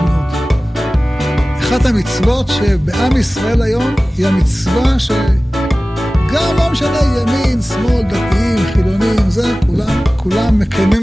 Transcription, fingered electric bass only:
0.07 C#2
0.51 A1
0.94 B1
1.19 D2
1.38 C#2
1.63 B1
1.81 A1
2.24 F#1
2.68 G1
2.93 E1
3.11 F#1
3.37 G1
3.54 A1
3.98 G1
4.41 A1
4.67 C#2
4.85 B1
5.10 A1
5.28 B1
5.71 A1
6.14 F#1
6.40 G1
6.58 A1
6.84 G1
7.01 F#1
7.45 A1
7.88 E1
8.14 G#1
8.32 F#1
8.57 E1
8.75 G#1
9.18 G#1
9.62 A1
9.88 C#2
10.06 B1
10.31 A1
10.49 F#1
10.92 C#2

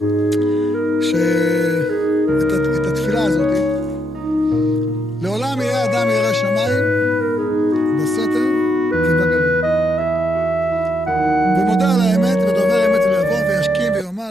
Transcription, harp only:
Already playing: B3 D#4 F#4 C#5
0.00 G#2
0.37 B3
0.74 D#4
1.13 A#4
1.52 F#4
1.90 D#4
2.28 C#2
2.66 B3
3.03 D#4
3.39 G#4
3.78 F4
4.15 D#4
4.51 A#2
4.87 A#3
5.25 C#4
5.58 G#4
5.97 F4
6.32 C#4
6.66 G#2
7.01 B3
7.39 D#4
7.75 G#4
8.13 D#4
8.53 B3
8.93 E2
9.28 B3
9.64 E4
10.00 G#4
10.35 F#4
10.71 E4
11.07 D#2
11.44 F#3
11.79 C#4
12.17 A#4
12.52 F#4
12.87 C#4
13.23 D2
13.61 A3
13.98 C#4

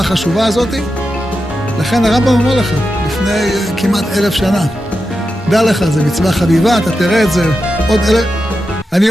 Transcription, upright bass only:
0.05 F2
0.60 C#2
1.50 G#1
2.04 G#1
2.94 C#2
3.30 F2
3.48 F#2
4.38 A#2
4.92 G2
5.82 F#2
6.18 F#2
6.36 F2
7.25 C2
7.79 C#2
8.68 F#2

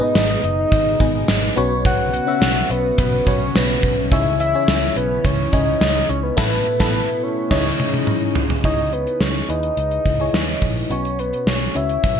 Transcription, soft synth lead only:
0.02 D#5
0.45 D#5
1.86 F#5
2.13 F#5
2.70 B4
2.99 B4
3.28 C#5
3.57 B4
4.12 E5
4.40 E5
4.97 B4
5.25 C#5
5.53 D#5
5.81 D#5
6.09 C#5
6.23 B4
6.38 B4
6.81 B4
7.23 C#5
8.64 D#5
8.93 B4
9.21 C#5
9.50 D#5
10.91 C#5
11.19 B4
11.48 C#5
11.76 E5

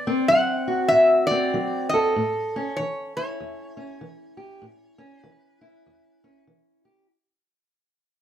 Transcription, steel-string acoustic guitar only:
Already playing: D3
0.07 C4
0.29 F#3
0.68 F#4
0.91 A2
1.31 C4
1.54 F#3
1.94 A4
2.16 A2
2.56 C#4
2.79 E3
3.17 E4
3.40 E2
3.77 C#4
4.01 E3
4.37 G4
4.62 A2
4.98 C#4
5.24 E3
5.61 E4
5.86 E2
6.24 C#4
6.47 E3
6.85 G4

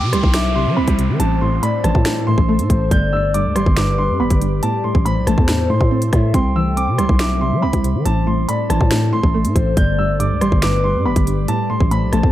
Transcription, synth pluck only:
Already playing: E3 C4
0.13 G3
0.56 C3
0.77 C4
0.99 C3
1.20 A2
1.41 A2
1.63 A2
1.84 E3
2.06 A2
2.27 A2
2.49 A3
2.70 A2
2.91 G2
3.13 G2
3.34 G2
3.56 G3
3.77 G2
3.98 G2
4.20 B3
4.41 G2
4.63 A2
4.84 A2
5.06 A2
5.27 A3
5.48 A2
5.70 A2
5.91 C4
6.13 A2
6.34 C4
6.56 E3
6.99 G3
7.41 C3
7.63 C4
7.84 C3
8.06 A2
8.27 A2
8.48 A2
8.70 E3
8.91 A2
9.13 A2
9.34 A3
9.55 A2
9.77 G2
9.99 G2
10.20 G2
10.41 G3
10.63 G2
10.84 G2
11.06 B3
11.27 G2
11.48 A2
11.70 A2
11.91 A2
12.13 A3

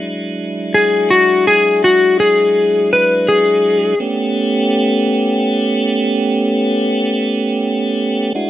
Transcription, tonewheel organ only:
Already playing: F#3 G#3 D4 E4
4.00 A3 B3 C#4 G4
8.35 G#3 D4 E4 F#4

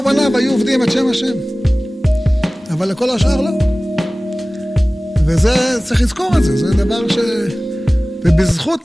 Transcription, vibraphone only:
0.11 G#4
0.72 A#4
1.27 C5
2.06 D#5
3.22 D#5
6.35 G#4
6.95 A#4
7.51 C5
8.29 D#5

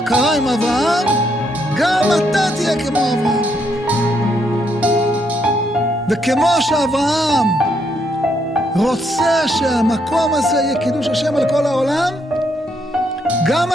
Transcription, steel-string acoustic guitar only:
Already playing: A#2 A#3 C#4
0.14 C#3
0.46 C4
0.61 D#4
0.78 G#4
1.08 A#2
1.39 C3
1.71 C#3
2.01 D#3 G#3 C#4 G#4
2.34 C#4
2.65 G#4
2.96 D#3
3.28 C#3
3.58 C3
3.91 A#2 F3 G#3 C#4 G#4
4.22 G#3
4.53 C#4
4.84 G#4
5.16 C#4
5.47 G#4
5.76 A#2
6.08 C#4
6.71 F#2
7.01 A2
7.33 A#2
7.64 C3 E3 A#3 E4 G4
7.96 E4
8.57 muted steel-string acoustic guitar stroke
8.91 G4
9.52 F2 F3 A3 C4 A4
9.85 C4
10.46 F#2
10.78 A2
11.10 A#2
11.41 C3
11.74 D#4
12.35 muted steel-string acoustic guitar stroke
12.67 F#4
13.29 A#2
13.62 C#4

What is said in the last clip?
קרה עם אברהם, גם אתה תהיה כמו אברהם. וכמו שאברהם רוצה שהמקום הזה יהיה קידוש השם על כל העולם, גם